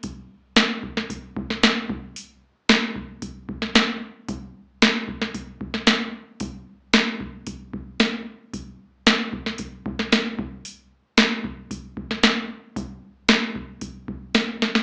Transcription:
\new DrumStaff \with { instrumentName = "Drums" } \drummode { \time 4/4 \tempo 4 = 113 <hho bd>4 <hho sn>8 bd16 sn16 <hho bd>8 bd16 sn16 <hho sn>8 bd8 | hho4 <hho sn>8 bd8 <hho bd>8 bd16 sn16 <hho sn>4 | <hho bd>4 <hho sn>8 bd16 sn16 <hho bd>8 bd16 sn16 <hho sn>4 | <hho bd>4 <hho sn>8 bd8 <hho bd>8 bd8 <hho sn>4 |
<hho bd>4 <hho sn>8 bd16 sn16 <hho bd>8 bd16 sn16 <hho sn>8 bd8 | hho4 <hho sn>8 bd8 <hho bd>8 bd16 sn16 <hho sn>4 | <hho bd>4 <hho sn>8 bd8 <hho bd>8 bd8 <hho sn>8 sn16 sn16 | }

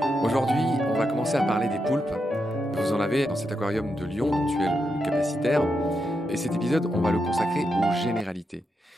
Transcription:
<<
  \new Staff \with { instrumentName = "Grand piano" } { \time 3/4 \key d \major \tempo 4 = 132 << { \tuplet 3/2 { a''4 g''8 fis''4 cis''8 e''4 d''8 } | \tuplet 3/2 { fis''4 e''8 d''4 b'8 } cis''4 | cis''4 d''4. r8 | \key d \minor r16 a''8 g''16 f''8. e''16 d''8. d''16 |
a'2~ a'8 r8 | r16 a''8 g''16 a''8. g''16 f''8. f''16 | } \\ { g'2 r4 | e'4 r2 | r2. | <d' a'>2. |
<cis' g'>2 <d' f'>4 | <c' f'>2. | } >> }
  \new Staff \with { instrumentName = "Grand piano" } { \clef bass \time 3/4 \key d \major cis8 a,8 b,8 cis8 d8 e8 | g4 a4 a,8 cis8 | <d fis' a'>4 a,4 d,4 | \key d \minor <d, d>8 d8 d8 d8 d8 d8 |
<e, e>8 e8 e8 e8 f8 f8 | <f, f>8 f8 f8 f8 f8 f8 | }
>>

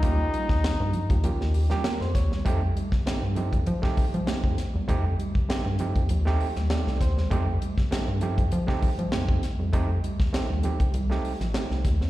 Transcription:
<<
  \new Staff \with { instrumentName = "Reed electric piano" } { \time 4/4 \key f \major \tempo 4 = 99 << { r2 r8 g'8 bes'16 c''16 des''8 | r1 | r2. d''8 c''8 | r1 |
r1 | } \\ { <bes des' f' g'>8. r8. <f' g'>16 <f' g'>16 <bes des' f' g'>16 r8 <bes des' f' g'>16 r8 <f' g'>16 r16 | <a c' ees' g'>16 r16 <ees' g'>16 r16 <a c' ees' g'>16 r16 <a c' ees' g'>16 r8 <a c' ees' g'>16 r8 <a c' ees' g'>8 r8 | <a c' ees' g'>16 r16 <ees' g'>16 r16 <a c' ees' g'>16 r16 <a c' ees' g'>16 r8 <a c' ees' g'>16 r8 <a c' ees' g'>8 r8 | <a c' ees' g'>16 r16 <ees' g'>16 r16 <a c' ees' g'>16 r16 <a c' ees' g'>16 r8 <a c' ees' g'>16 r8 <a c' ees' g'>8 r8 |
<a c' ees' g'>16 r16 <ees' g'>16 r16 <a c' ees' g'>16 r16 <a c' ees' g'>16 r8 <a c' ees' g'>16 r8 <a c' ees' g'>8 r8 | } >> }
  \new Staff \with { instrumentName = "Trombone" } { \time 4/4 \key f \major ees'2. r4 | r1 | r1 | r1 |
r1 | }
  \new Staff \with { instrumentName = "Clean electric guitar" } { \clef bass \time 4/4 \key f \major bes16 r16 g16 r8 g16 f16 r16 f16 r8 g16 bes16 r8 g16 | a16 r16 g16 r8 g16 f16 r16 f16 r8 g16 a16 r8 g16 | a16 r16 g16 r8 g16 f16 r16 f16 r8 g16 a16 r8 g16 | a16 r16 g16 r8 g16 f16 r16 f16 r8 g16 a16 r8 g16 |
a16 r16 g16 r8 g16 f16 r16 g16 r8 f16 a16 r8 c'16 | }
  \new Staff \with { instrumentName = "Analog synth bass" } { \clef bass \time 4/4 \key f \major ees,16 r8 ees,16 r16 g,16 r16 ees,16 ees,16 ees,8 r8 f,16 ees,16 e,16 | f,8 r16 g,16 r16 g,16 r16 f,16 f16 r16 f16 f16 f,16 f,16 r16 e,16 | f,8 r16 g,16 r16 g,16 r16 f,16 ees,8 r16 ees,16 r16 c,16 ees,16 e,16 | f,8 r16 g,16 r16 g,16 r16 f,16 f16 r16 f16 f16 f,8 r16 f,16 |
f,8 r16 ees,16 r16 ees,16 r16 c,16 c,8 r16 a,,16 r16 c,16 ees,16 e,16 | }
  \new DrumStaff \with { instrumentName = "Drums" } \drummode { \time 4/4 <hh bd>8 hh16 <bd sn>16 <hh sn>8 hh16 <hh bd>16 hh16 sn16 hho16 <hh sn>16 <hh sn>16 sn16 <hh bd sn>16 sn16 | <hh bd>8 hh16 <bd sn>16 <hh sn>8 hh16 <hh bd>16 hh16 <bd sn>16 <hho bd>16 hh16 <hh sn>16 bd16 <hh sn>8 | <hh bd>8 hh16 bd16 <hh sn>8 hh16 <hh bd>16 hh16 sn16 hho16 <hh sn>16 <hh sn>16 sn16 <hh bd sn>16 sn16 | <hh bd>8 hh16 <bd sn>16 <hh sn>8 hh16 <hh bd>16 hh16 <bd sn>16 <hho bd>16 hh16 <hh sn>16 bd16 <hh sn>8 |
<hh bd>8 hh16 <bd sn>16 <hh sn>8 hh16 <hh bd>16 hh16 sn16 hho16 <hh sn>16 <hh sn>16 sn16 <hh bd sn>16 sn16 | }
>>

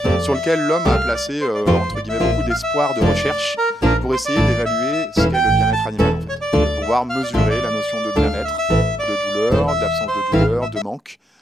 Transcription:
<<
  \new Staff \with { instrumentName = "Bandoneon" } { \time 4/4 \key a \phrygian \tempo 4 = 111 d''8 e''4 f''8 d''8 c''16 d''16 c''8 d''16 e''16~ | e''8 f''16 e''8. d''4 bes'8 bes'8 c''16 d''16~ | d''8 e''8 e''8 f''16 g''8. a''8 a'8 cis''16 d''16~ | d''8 e''8 f''16 d''16 e''16 d''4~ d''16 f''8 e''16 e''16~ |
e''8 d''4 c''16 e''8. c''8 f''8 e''16 e''16 | }
  \new Staff \with { instrumentName = "Nylon-string guitar" } { \time 4/4 \key a \phrygian <c f a c' f'>8 r4 <c f a c' f'>8 r4 <c f a c' f'>8 r8 | <f bes d' f'>8 r4 <f bes d' f'>8 r4 <f bes d' f'>8 r8 | <d a d' e'>8 r4 <e a cis' e'>8 r4 <e a cis' e'>8 r8 | <d a d' f'>8 r4 <d a d' f'>8 r4 <d a d' f'>8 r8 |
<e a c' e'>8 r4 <e a c' e'>8 r4 <e a c' e'>8 r8 | }
  \new Staff \with { instrumentName = "Double bass" } { \clef bass \time 4/4 \key a \phrygian f,8 r4 c,8 r4 f,8 gis,,8 | bes,,8 r4 f,,8 r4 bes,,8 r8 | a,,8 r4 e,,8 a,,8 r8 e,,8 r8 | d,8 r4 a,,8 r4 d,8 r8 |
a,,8 r4 e,,8 r4 a,,8 r8 | }
>>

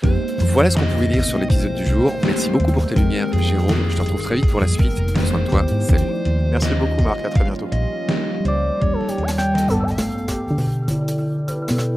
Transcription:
<<
  \new Staff \with { instrumentName = "Lead electric guitar" } { \time 4/4 \key f \minor \tempo 4 = 82 c''4 ees''4 c''2 | bes'8 aes'2 bes'8 c''4 | c''4 ees''4 f''8 ees''4 c''8 | des''4 ees''8 f''4. r4 | }
  \new Staff \with { instrumentName = "FM electric piano" } { \time 4/4 \key f \minor <aes bes c' ees' g'>2. <aes bes c' ees' g'>4 | <aes bes c' ees' g''>2. <aes bes c' ees' g'>4 | <f bes des' ees' g'>2. <f bes des' ees' g'>4 | <f bes des' ees' g'>2. <f bes des' ees' g'>4 | }
  \new Staff \with { instrumentName = "Analog synth pad" } { \time 4/4 \key f \minor << { <aes bes g''>1~ | <aes bes g''>1 | <g des' f'>1~ | <g des' f'>1 | } \\ { ees1~ | ees1~ | ees1~ | ees1 | } >> }
  \new Staff \with { instrumentName = "Fretless electric bass" } { \clef bass \time 4/4 \key f \minor f,16 r16 f,4 r4 c,16 r8. ees,16 r16 | f,16 r16 f,4 r8. f,16 r16 f,,8 r16 ees,16 aes,16 | ees,16 r16 ees,4 r4 bes,,16 r8. des,16 r16 | ees,16 r16 ees,4 r8. ees,16 r16 bes,,8 bes,,8 g,16 | }
  \new DrumStaff \with { instrumentName = "Drums" } \drummode { \time 4/4 <hh bd>8 hh8 <hh sn>8 <hh bd>8 <hh bd>8 hh8 <hh sn>8 hh8 | <hh bd>8 hh8 <hh sn>8 hh8 <hh bd>8 <hh bd>8 <hh sn>8 <hh bd>8 | <hh bd>8 hh8 <hh sn>8 <hh bd>8 <hh bd>8 hh8 <hh sn>8 hh8 | <hh bd>16 sn16 hh8 <hh sn>8 hh8 <hh bd>8 <hh bd>16 hh16 <hh sn>8 <hh bd>8 | }
>>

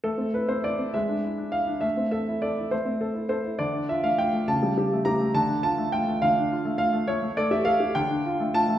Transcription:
\new Staff \with { instrumentName = "Grand piano" } { \time 6/8 \key a \minor \tempo 4. = 68 << { a'8 b'16 c''16 d''8 e''4 f''8 | e''8 e''8 d''8 c''4 c''8 | d''8 e''16 f''16 g''8 a''4 bes''8 | a''8 a''8 g''8 f''4 f''8 |
cis''8 d''16 e''16 f''8 g''4 a''8 | } \\ { a16 c'16 e'16 c'16 e'16 c'16 gis16 d'16 e'16 d'16 e'16 d'16 | a16 c'16 a'16 e'16 a'16 e'16 a16 c'16 a'16 e'16 a'16 e'16 | d16 d'16 f'16 a16 f'16 a16 cis16 g16 g'16 a16 g'16 a16 | d16 d'16 f'16 a16 f'16 a16 d16 d'16 f'16 a16 f'16 a16 |
a16 a16 a'16 g'16 a'16 g'16 d16 d'16 f'16 a16 f'16 a16 | } >> }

